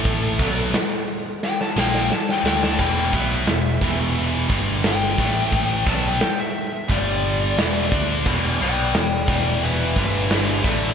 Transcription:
<<
  \new Staff \with { instrumentName = "Lead electric guitar" } { \time 4/4 \key e \minor \tempo 4 = 88 a'4 r4 g''16 a''16 g''16 g''16 a''16 g''16 g''16 a''16 | g''8 e''2 r8 g''4~ | g''8 a''16 g''8 e''8. d''2 | r8 <d'' g''>8 <d'' g''>8 <d'' g''>8 <b' e''>8 <b' e''>8 <b' e''>8 <a' d''>8 | }
  \new Staff \with { instrumentName = "Distorted electric guitar" } { \clef bass \time 4/4 \key e \minor <a, e a>8 <b, fis b>8 r4. <ais, f ais>8 r8 <d a d'>8 | <e, b, e>8 <b, fis b>8 <e, b,>8 <e, b, e>4 <g, d g>4 <a, e a>8~ | <a, e a>8 <b, fis b>8 r4 <g, d g>4 <e, b, e>8 <d a d'>8 | <e, b, e>8 <b, fis b>8 <e, b,>8 <e, b, e>4 <g, d g>4 <a, e a>8 | }
  \new Staff \with { instrumentName = "Overdriven electric guitar" } { \clef bass \time 4/4 \key e \minor <a, e a>8 <b, fis b>8 r4. <ais, f ais>8 r8 <d a d'>8 | <e, b, e>8 <b, fis b>8 <e, b,>8 <e, b, e>4 <g, d g>4 <a, e a>8~ | <a, e a>8 <b, fis b>8 r4 <g, d g>4 <e, b, e>8 <d a d'>8 | <e, b, e>8 <b, fis b>8 <e, b,>8 <e, b, e>4 <g, d g>4 <a, e a>8 | }
  \new Staff \with { instrumentName = "Picked electric bass" } { \clef bass \time 4/4 \key e \minor a,,8 b,,8 r4. ais,,8 r8 d,8 | e,,8 b,,8 e,,8 e,,4 g,,4 a,,8~ | a,,8 b,,8 r4 g,,4 e,,8 d,8 | e,,8 b,,8 e,,8 e,,4 g,,4 a,,8 | }
  \new DrumStaff \with { instrumentName = "Drums" } \drummode { \time 4/4 <hho bd>8 <hho bd>8 <hho sn>8 hho8 sn16 sn16 sn16 sn16 sn16 sn16 sn16 sn16 | <cymc bd>16 sn16 <hho bd>8 <hho sn>8 <hho bd>8 hho8 <hho bd>8 <hho sn>8 <hho bd>8 | <hho bd>8 <hho bd>8 <hho sn>8 hho8 <hho bd>8 hho8 <hho sn>8 <hho bd>8 | <cymc bd>8 hho8 <hho sn>8 <hho bd>8 hho8 <hho bd>8 <hho sn>8 <hho bd>8 | }
>>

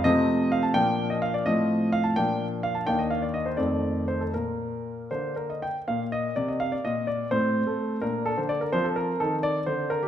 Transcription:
<<
  \new Staff \with { instrumentName = "Grand piano" } { \time 6/8 \key bes \major \tempo 4. = 84 << { ees''4 f''16 a''16 g''8. ees''16 f''16 d''16 | ees''4 f''16 a''16 g''4 f''16 a''16 | g''16 ees''16 f''16 d''16 ees''16 c''16 d''4 c''16 a'16 | bes'4. c''8 bes'16 ees''16 g''8 |
f''8 ees''8 d''16 ees''16 f''16 d''16 ees''8 d''8 | c''4. bes'8 a'16 c''16 d''16 bes'16 | c''16 a'16 bes'8 a'8 d''8 c''8 bes'16 g'16 | } \\ { r2. | r2. | r2. | r2. |
bes2. | c'4. d'4. | c'2. | } >> }
  \new Staff \with { instrumentName = "Grand piano" } { \clef bass \time 6/8 \key bes \major <c f a c'>4. <bes, f bes d'>4. | <a, f c' f'>4. <bes, f bes d'>4. | <ees, ees bes d'>4. <f, ees a c'>4. | bes,4. <d bes d'>4. |
bes,4 c4 bes,4 | a,8. a8. bes,8. d8. | f4 ees4 d4 | }
>>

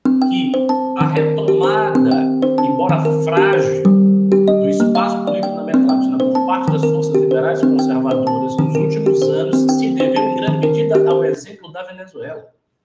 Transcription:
\new Staff \with { instrumentName = "Kalimba" } { \time 12/8 \key c \dorian \tempo 4. = 127 << { r8 g''4. a''4. bes'4. c''4~ | c''8 g''4. a''4. bes'4. c''4~ | c''8 r4. ees''4. f''4. g''4~ | g''8 g''4. a''4. bes'4. c''4~ |
c''8 g''4. a''4. bes'4. c''4~ | c''8 g''4. a''4. bes'4. c''4 | } \\ { c'4 r8 c''4 r8 ees4 r8 g'4 r8 | c'4 r8 c''4 r8 ees4 r8 g'4 r8 | g4 r8 g'4 r8 bes4 r8 d''4 r8 | c'4 r8 c''4 r8 ees4 r8 g'4 r8 |
c'4 r8 c''4 r8 ees4 r8 g'4 r8 | c'4 r8 c''4 r8 ees4 r8 g'4 r8 | } >> }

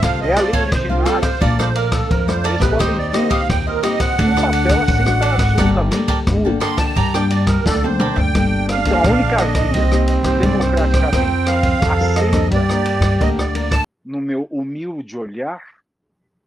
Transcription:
<<
  \new Staff \with { instrumentName = "Accordion" } { \time 4/4 \key g \minor \tempo 4 = 86 << { r1 | r1 | r2. d''16 c''8 g''16~ | g''8 f''4 ees''4 ees''16 c''16 d''16 c''8 g''16~ |
g''8 f''4 ees''8 d''4 ees''16 d''8 a''16 | } \\ { f''16 ees''16 d''16 cis''16 c''16 f'16 a'16 c''16 d''16 c''16 bes'16 a'16 bes'16 c''16 d''16 b'16 | c''16 d''16 ees''16 f''16 g''16 bes'16 ees''16 fis''2~ fis''16~ | fis''16 r4 r16 c'''16 a''16 bes''16 g''16 d''16 bes'16 a'8 r8 | r1 |
r1 | } >> }
  \new Staff \with { instrumentName = "Cavaquinho" } { \time 4/4 \key g \minor <f' a' c'' f''>8 <f' a' c'' f''>16 <f' a' c'' f''>16 r16 <a' c'' f''>16 <f' a' c'' f''>16 <a' c'' f''>16 <a' d'' f'' bes''>16 <a' d'' f'' bes''>16 <d'' f'' bes''>8. <d'' f'' bes''>16 <a' d'' f'' bes''>16 <d'' f'' bes''>16 | <ees' g' c'' ees''>8 <ees' g' c'' ees''>16 <ees' g' c'' ees''>16 r16 <g' c'' ees''>16 <ees' g' c'' ees''>16 <g' c'' ees''>16 <d' a' d'' fis''>16 <d' a' d'' fis''>16 <d' a' d'' fis''>8. <a' d'' fis''>16 <d' a' d'' fis''>16 <a' fis''>16 | <bes' d'' g'' a''>8 <bes' d'' g'' a''>16 <bes' d'' g'' a''>16 r16 <d'' g'' a''>16 <bes' d'' g'' a''>16 <d'' g'' a''>16 <bes' d'' g'' a''>16 <bes' d'' g'' a''>16 <bes' d'' g'' a''>8. <d'' g'' a''>16 <bes' d'' g'' a''>16 <d'' g'' a''>16 | r1 |
r1 | }
  \new Staff \with { instrumentName = "Trombone" } { \time 4/4 \key g \minor r1 | r1 | r1 | d'2 c'2 |
c'4 a'4 g'4. r8 | }
  \new Staff \with { instrumentName = "Nylon-string guitar" } { \time 4/4 \key g \minor << { <a c' f'>16 r16 <a c' f'>8 r16 <a c' f'>16 <a c' f'>16 r16 <a d' f'>16 <a d' f'>4 <a d' f'>8 <bes c' g'>16~ | <bes c' g'>8 <bes c' g'>4 <bes c' g'>8 <a d' fis'>16 <a d' fis'>4 <a d' fis'>8. | <bes d' a'>8 <bes d' a'>8. <bes d' a'>16 <bes d' a'>8 r16 <bes d'>4 <bes d' a'>8. | <bes d' a'>8. <bes d' a'>8. <bes a'>8 <bes ees' g'>16 <bes ees' g'>8 <bes ees' g'>8. <bes ees' g'>8 |
<c' f' bes'>8 <c' f' bes'>8 r16 <c' f' bes'>8 <bes d' bes'>8 <bes d' bes'>8. <bes d' bes'>16 r16 <bes d' bes'>8 | } \\ { c4 c4 bes,4 f,4 | ees4 bes,4 d4 a,4 | g4 d4 g4 d4 | g4 d4 c4 g,4 |
f4 c4 g4 d4 | } >> }
  \new Staff \with { instrumentName = "Upright bass" } { \clef bass \time 4/4 \key g \minor c,8 r8 c,8 r8 bes,,4 f,8. bes,,16 | ees,8 r8 ees,8 r8 d,4 a,,8. aes,,16 | g,,8 r8 g,,8 r8 g,4 d,8. d,16 | g,,4 bes,,4 c,8. c,16 c,4 |
f,4 f,4 g,8. g,16 d,4 | }
  \new DrumStaff \with { instrumentName = "Drums" } \drummode { \time 4/4 <bd cymr ss>8 <cymr ss>16 <bd cymr>16 <bd cymr ss>8 <cymr ss>16 <bd cymr ss>16 <bd cymr>16 ss16 cymr16 <bd cymr ss>16 <bd cymr>16 ss16 cymr16 <bd cymr ss>16 | <bd cymr ss>8 <cymr ss>16 <bd cymr>16 <bd cymr ss>8 <cymr ss>16 <bd cymr ss>16 <bd cymr>16 ss16 cymr16 <bd cymr ss>16 <bd cymr>16 ss16 cymr16 <bd cymr ss>16 | <bd cymr ss>8 <cymr ss>16 <bd cymr>16 <bd cymr ss>8 <cymr ss>16 <bd cymr ss>16 <bd cymr>16 ss16 cymr16 <bd cymr ss>16 <bd sn>16 tommh16 toml16 tomfh16 | <bd cymr ss>8 <cymr ss>16 <bd cymr>16 <bd cymr ss>8 <cymr ss>16 <bd cymr ss>16 <bd cymr>16 ss16 cymr16 <bd cymr ss>16 <bd cymr>16 ss16 cymr16 <bd cymr ss>16 |
<bd cymr ss>8 <cymr ss>16 <bd cymr>16 <bd cymr ss>8 <cymr ss>16 <bd cymr ss>16 <bd cymr>16 ss16 cymr16 <bd cymr ss>16 <bd cymr>16 ss16 cymr16 <bd cymr ss>16 | }
>>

